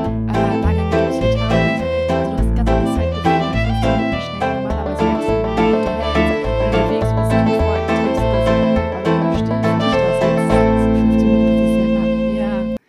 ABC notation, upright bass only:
X:1
M:4/4
L:1/8
Q:"Swing" 1/4=207
K:Am
V:1 name="Upright bass" clef=bass
A,,,4 E,,4 | A,,,4 E,,4 | A,,,4 E,,4 | A,,,4 E,,4 |
D,,4 A,,,4 | D,,4 A,,,4 | A,,,4 E,,4 | A,,,4 E,,4 |
A,,,4 E,,,4 | A,,,8- | A,,,8 |]